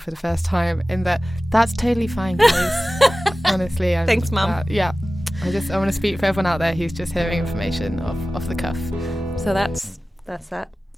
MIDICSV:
0, 0, Header, 1, 4, 480
1, 0, Start_track
1, 0, Tempo, 863309
1, 161, Time_signature, 4, 2, 24, 8
1, 5442, End_track
2, 0, Start_track
2, 0, Title_t, "Steel-string acoustic guitar"
2, 0, Program_c, 0, 25
2, 3991, Note_on_c, 0, 40, 63
2, 3995, Note_on_c, 0, 47, 60
2, 3997, Note_on_c, 0, 52, 60
2, 4000, Note_on_c, 0, 56, 67
2, 4002, Note_on_c, 0, 59, 77
2, 4003, Note_on_c, 0, 64, 71
2, 4469, Note_off_c, 0, 52, 0
2, 4472, Note_on_c, 0, 52, 54
2, 4477, Note_off_c, 0, 40, 0
2, 4477, Note_off_c, 0, 56, 0
2, 4477, Note_off_c, 0, 59, 0
2, 4478, Note_off_c, 0, 47, 0
2, 4479, Note_on_c, 0, 56, 51
2, 4483, Note_on_c, 0, 59, 53
2, 4486, Note_off_c, 0, 64, 0
2, 4489, Note_on_c, 0, 64, 57
2, 4957, Note_on_c, 0, 40, 63
2, 4959, Note_on_c, 0, 47, 69
2, 4960, Note_off_c, 0, 52, 0
2, 4960, Note_off_c, 0, 59, 0
2, 4961, Note_off_c, 0, 56, 0
2, 4962, Note_on_c, 0, 52, 68
2, 4964, Note_on_c, 0, 56, 69
2, 4967, Note_off_c, 0, 64, 0
2, 4967, Note_on_c, 0, 59, 68
2, 4969, Note_on_c, 0, 64, 82
2, 5433, Note_off_c, 0, 52, 0
2, 5439, Note_off_c, 0, 59, 0
2, 5440, Note_off_c, 0, 40, 0
2, 5440, Note_off_c, 0, 56, 0
2, 5441, Note_off_c, 0, 47, 0
2, 5442, Note_off_c, 0, 64, 0
2, 5442, End_track
3, 0, Start_track
3, 0, Title_t, "Tine electric piano"
3, 0, Program_c, 1, 4
3, 162, Note_on_c, 1, 40, 44
3, 273, Control_c, 1, 64, 127
3, 404, Note_on_c, 1, 47, 35
3, 648, Note_on_c, 1, 52, 32
3, 887, Note_on_c, 1, 56, 36
3, 1123, Note_on_c, 1, 59, 38
3, 1339, Note_off_c, 1, 47, 0
3, 1578, Note_off_c, 1, 52, 0
3, 1600, Note_on_c, 1, 52, 44
3, 1815, Note_off_c, 1, 56, 0
3, 2052, Note_off_c, 1, 40, 0
3, 2052, Note_off_c, 1, 59, 0
3, 2060, Note_off_c, 1, 52, 0
3, 2076, Note_on_c, 1, 40, 51
3, 2082, Control_c, 1, 64, 0
3, 2191, Control_c, 1, 64, 127
3, 2319, Note_on_c, 1, 49, 40
3, 2556, Note_on_c, 1, 52, 37
3, 2796, Note_on_c, 1, 56, 42
3, 3033, Note_on_c, 1, 61, 45
3, 3250, Note_off_c, 1, 49, 0
3, 3491, Note_off_c, 1, 52, 0
3, 3512, Note_on_c, 1, 52, 40
3, 3734, Note_off_c, 1, 56, 0
3, 3974, Note_off_c, 1, 40, 0
3, 3975, Note_off_c, 1, 61, 0
3, 3982, Note_off_c, 1, 52, 0
3, 4000, Note_on_c, 1, 52, 50
3, 4003, Control_c, 1, 64, 0
3, 4106, Control_c, 1, 64, 127
3, 4241, Note_on_c, 1, 59, 45
3, 4483, Note_on_c, 1, 68, 38
3, 4720, Note_off_c, 1, 59, 0
3, 4727, Note_on_c, 1, 59, 41
3, 4957, Note_off_c, 1, 68, 0
3, 4964, Note_on_c, 1, 68, 43
3, 5203, Note_on_c, 1, 71, 46
3, 5441, Note_off_c, 1, 59, 0
3, 5442, Note_off_c, 1, 52, 0
3, 5442, Note_off_c, 1, 68, 0
3, 5442, Note_off_c, 1, 71, 0
3, 5442, End_track
4, 0, Start_track
4, 0, Title_t, "Fretless electric bass"
4, 0, Program_c, 2, 35
4, 3995, Note_on_c, 2, 28, 78
4, 4457, Note_off_c, 2, 28, 0
4, 4480, Note_on_c, 2, 28, 80
4, 5180, Note_off_c, 2, 28, 0
4, 5202, Note_on_c, 2, 28, 78
4, 5442, Note_off_c, 2, 28, 0
4, 5442, End_track
0, 0, End_of_file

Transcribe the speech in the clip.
for the first time, in that that's totally fine, guys. Honestly, I'm, Thanks, Mum. uh, yeah, I just I want to speak for everyone out there who's just hearing information off off the cuff. So that's that's that.